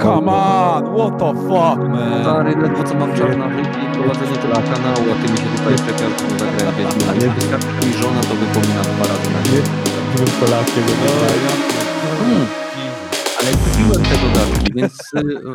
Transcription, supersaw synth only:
Already playing: E3 C#4 D#4
0.47 C#3 F#3 A#3
3.73 D#3 B3
7.00 G#2 D#3 B3
10.27 E3 C#4 D#4

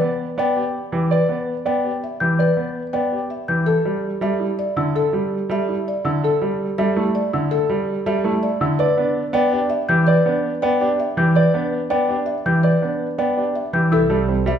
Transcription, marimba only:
0.39 G5
1.12 B4
1.66 G5
2.04 E5
2.40 B4
2.93 G5
3.30 E5
3.66 A4
4.22 E5
4.59 D5
4.96 A4
5.51 E5
5.88 D5
6.24 A4
6.78 E5
7.15 D5
7.51 A4
8.07 E5
8.43 D5
8.79 B4
9.34 G5
9.70 E5
10.07 B4
10.62 G5
11.00 E5
11.36 B4
11.90 G5
12.26 E5
12.63 B4
13.19 G5
13.55 E5
13.93 A4
14.47 E5

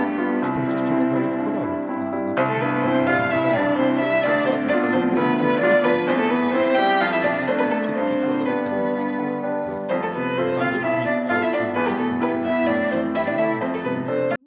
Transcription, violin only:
Already playing: G4
0.40 E4
2.37 C5
2.49 A4
2.60 B4
2.84 C5
3.07 F5
3.31 E5
3.53 D5
3.77 C5
4.00 E5
4.23 D5
4.46 C5
4.68 D5
4.93 C5
5.16 B4
5.38 B4
5.60 D5
5.84 B4
6.07 C5
6.19 A4
6.30 B4
6.51 C5
6.75 G5
7.00 F5
7.13 E5
7.23 D5
7.47 C5
7.58 B4
7.70 A4
7.95 C5
8.45 B4
9.89 C5
10.02 A4
10.14 B4
10.37 C5
10.60 F5
10.83 E5
11.06 D5
11.29 F5
11.43 E5
11.53 D5
11.75 B4
11.87 G4
11.99 A4
12.22 B4
12.44 E5
12.67 D5
12.91 C5
13.15 E5
13.27 D5
13.38 E5
13.61 C5
13.74 A4
13.84 B4
14.07 C5
14.30 F5

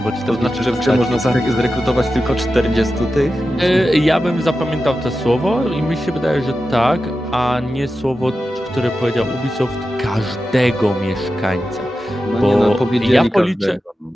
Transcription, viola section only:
Already playing: B3 D4
0.41 A3 E4
2.26 A3 E4
3.19 A3 E4
3.67 F#4
4.16 B3 G4
5.15 B3 G4
6.15 A3 F#4
8.19 B3 G4
8.70 B3 G4
9.19 B3 G4
9.69 B3 G4
10.18 C4 F#4
10.67 C4 F#4
11.15 C4 F#4
11.63 C4 F#4
12.10 B3 G4
12.57 B3 G4
13.03 B3 G4

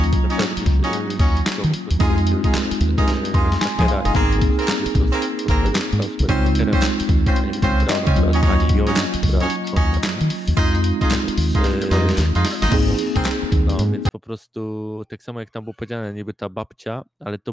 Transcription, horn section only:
0.30 C#4 D#4 F#4 C#5
0.84 C#4 D#4 F#4 C#5
1.20 C#4 D#4 F#4 C#5
2.00 G#3 D#4 F4 G#4
2.44 G#3 D#4 F4 G#4
2.98 G#3 D#4 F4 G#4
3.34 G#3 D#4 F4 G#4
3.79 G#3 D#4 F4 G#4
4.05 G#3 D#4 F4 G#4
4.15 A#3 C4 G#4 A#4
4.59 A#3 C4 G#4 A#4
5.12 A#3 C4 G#4 A#4
5.49 A#3 C4 G#4 A#4
6.29 C4 C#4 F4 C5
6.73 C4 C#4 F4 C5
7.26 C4 C#4 F4 C5
7.62 C4 C#4 F4 C5
8.07 C4 C#4 F4 C5
8.34 C#4 D#4 F#4 C#5
8.43 C#4 D#4 F#4 C#5
8.87 C#4 D#4 F#4 C#5
9.40 C#4 D#4 F#4 C#5
9.76 C#4 D#4 F#4 C#5
10.57 D#4 F4 G#4 D#5
11.01 D#4 F4 G#4 D#5
11.55 D#4 F4 G#4 D#5
11.91 D#4 F4 G#4 D#5
12.35 D#4 F4 G#4 D#5
12.62 D#4 F4 G#4 D#5
13.16 C4 G#4 A#4 C5
14.05 G#4 A#4

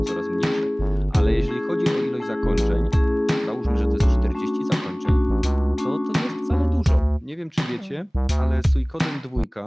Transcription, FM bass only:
0.79 G1
1.15 F#1
2.43 E1
2.58 A1
3.65 C2
4.00 B1
5.29 A1
5.43 C#2
6.51 D#2
6.86 D2
8.15 C2
8.29 D2
9.36 G1

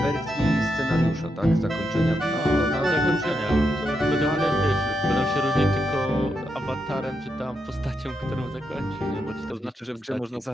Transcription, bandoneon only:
Already playing: G5 B5
0.14 E5 G5
0.26 E5 A5
1.69 C5 E5
2.20 D5 F#5
2.71 E5 G5
2.83 F#5 A5
3.22 C5 E5
3.85 D5 F#5
3.94 E5
3.99 D5 F#5
4.38 D5 G5
6.35 A4
6.48 A#4
7.02 G5
7.29 D5
7.55 D#5
8.08 C5
8.61 A#4
9.14 A4
9.26 A#4

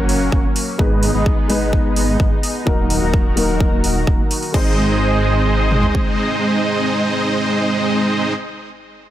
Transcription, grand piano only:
Already playing: F#3 A#3 C#4 A#4
0.78 G#3 B3 D#4 B4
1.48 G#3 B3 D#4 B4
2.65 F#3 A#3 D#4 A#4
3.36 F#3 A#3 D#4 A#4
4.52 G#3 C4 D#4 C5

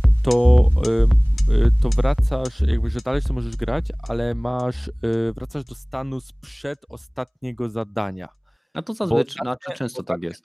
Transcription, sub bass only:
0.04 F#1
0.44 C#2
0.98 F#1
1.38 F#1
1.78 F#1
2.18 F#1
2.59 C#2
3.12 F#1
3.52 F#1
3.93 F#1
4.33 F#1
4.73 C#2
5.27 F#1
5.67 F#1
6.07 F#1
6.47 F#1
6.87 C#2
7.41 F#1
7.81 F#2
8.21 F#1

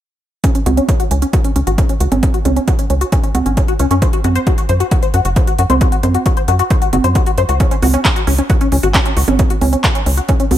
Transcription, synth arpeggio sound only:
0.44 C#4
0.55 C#4
0.66 F#4
0.77 C#4
0.89 C#4
1.00 F#4
1.11 C#4
1.22 C#4
1.33 F#4
1.45 C#4
1.56 C#4
1.67 F#4
1.78 C#4
1.89 C#4
2.00 F#4
2.12 C#4
2.23 C#4
2.34 F#4
2.45 C#4
2.56 C#4
2.68 F#4
2.79 C#4
2.90 C#4
3.01 F#4
3.12 C#4
3.23 C#4
3.35 F#4
3.46 C#4
3.57 C#4
3.68 F#4
3.80 C#4
3.91 C#4
4.02 C5
4.13 F#4
4.24 F#4
4.36 C5
4.47 F#4
4.58 F#4
4.69 C5
4.80 F#4
4.92 F#4
5.03 C5
5.14 F#4
5.25 F#4
5.36 C5
5.47 F#4
5.59 F#4
5.70 C5
5.81 F#4
5.92 F#4
6.03 C5
6.15 F#4
6.26 F#4
6.37 C5
6.48 F#4
6.59 F#4
6.71 C5
6.82 F#4
6.93 F#4
7.04 C5
7.15 F#4
7.27 F#4
7.38 C5
7.49 F#4
7.60 C#4
7.71 C#4
7.83 F#4
7.94 C#4
8.05 C#4
8.16 F#4
8.27 C#4
8.39 C#4
8.50 F#4
8.61 C#4
8.72 C#4
8.83 F#4
8.95 C#4
9.06 C#4
9.17 F#4
9.28 C#4
9.39 C#4
9.50 F#4
9.62 C#4
9.73 C#4
9.84 F#4
9.95 C#4
10.06 C#4
10.17 F#4
10.29 C#4
10.40 C#4
10.51 F#4

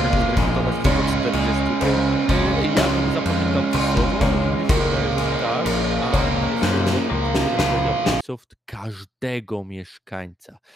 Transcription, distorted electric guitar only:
Already playing: A#2 F3 A#3
0.84 C#3 G#3 C#4
2.28 C#3 G#3 C#4
4.69 A#2 F3 A#3
6.12 A#2 F3 A#3

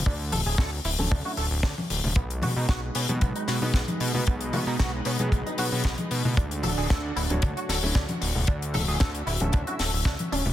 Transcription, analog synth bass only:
0.06 D2
0.32 D1
0.46 D1
0.58 D2
0.85 D1
0.99 D1
1.12 D2
1.37 D1
1.51 D1
1.63 D2
1.90 D1
2.04 D1
2.16 B1
2.42 B2
2.57 B2
2.69 B1
2.95 B2
3.09 B2
3.22 B1
3.48 B2
3.62 B2
3.74 B1
4.01 B2
4.15 B2
4.27 B1
4.53 B2
4.67 B2
4.80 B1
5.06 B2
5.20 B2
5.32 B1
5.58 B2
5.72 B2
5.85 B1
6.11 B2
6.25 B2
6.37 D2
6.64 D1
6.78 D1
6.90 D2
7.16 D1
7.30 D1
7.43 D2
7.69 D1
7.83 D1
7.95 D2
8.21 D1
8.35 D1
8.48 D2
8.74 D1
8.88 D1
9.01 D2
9.27 D1
9.41 D1
9.54 D2
9.79 D1
9.93 D1
10.05 D2
10.32 D1
10.46 D1

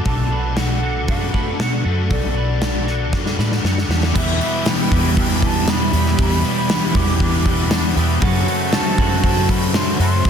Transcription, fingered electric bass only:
0.05 B1
1.09 F#2
1.59 B2
1.85 F#2
2.11 B1
3.13 F#2
3.38 A2
3.64 F#2
3.88 E2
4.16 E2
4.92 E2
5.93 E2
6.18 E2
6.95 E2
7.96 E2
8.22 F#2
8.98 F#2
9.99 F#2
10.25 F#2

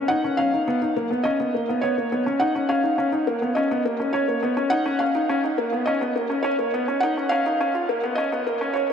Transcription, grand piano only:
0.10 D#4
0.24 C#4
0.39 C#4
0.53 D#4
0.68 B3
0.82 D#4
0.96 A#3
1.10 B3
1.25 C#4
1.40 B3
1.54 A#3
1.69 B3
1.83 B3
1.98 A#3
2.12 B3
2.26 C#4
2.41 D#4
2.55 C#4
2.69 C#4
2.83 D#4
2.98 C#4
3.12 D#4
3.27 A#3
3.42 B3
3.56 C#4
3.71 B3
3.85 A#3
4.00 C#4
4.14 C#4
4.28 A#3
4.43 B3
4.57 C#4
4.71 D#4
4.86 C#4
5.00 C#4
5.15 D#4
5.29 C#4
5.44 D#4
5.58 A#3
5.72 B3
5.87 C#4
6.01 B3
6.16 A#3
6.30 C#4
6.44 C#4
6.59 A#3
6.74 B3
6.88 C#4
7.03 D#4
7.17 C#4
7.32 C#4
7.46 D#4
7.61 C#4
7.74 F4
7.89 A#3
8.04 B3
8.18 C#4
8.32 B3
8.47 A#3
8.61 C#4
8.75 C#4

